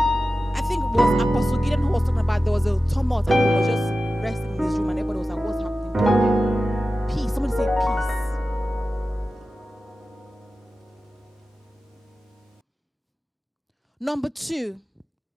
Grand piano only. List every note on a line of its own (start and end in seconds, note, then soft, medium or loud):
0.00 0.93 F#3 soft
0.00 0.95 A#3 soft
0.00 0.96 B3 soft
0.00 0.99 D#4 soft
0.00 0.96 G#5 medium
0.00 0.98 A#5 medium
0.97 3.28 F#3 soft
0.97 3.28 G#3 soft
0.97 3.29 B3 soft
0.97 3.29 D4 soft
0.97 2.86 B5 medium
3.27 6.00 E3 soft
3.27 6.01 G3 soft
3.27 6.01 B3 soft
3.27 4.55 G5 medium
3.32 6.02 C#4 soft
4.59 5.73 D#4 soft
5.37 6.39 E4 soft
5.95 9.23 G#2 medium
5.99 9.28 G#3 soft
5.99 9.30 A#3 soft
6.05 9.33 B3 soft
6.05 9.36 F#4 medium
6.05 9.31 G#5 medium
7.52 10.76 A#4 soft
7.59 10.83 C#5 soft
7.67 10.92 F#5 soft
7.76 11.01 A#5 soft
7.87 11.11 C#6 soft
7.97 11.22 F#6 soft
8.09 11.34 A#6 soft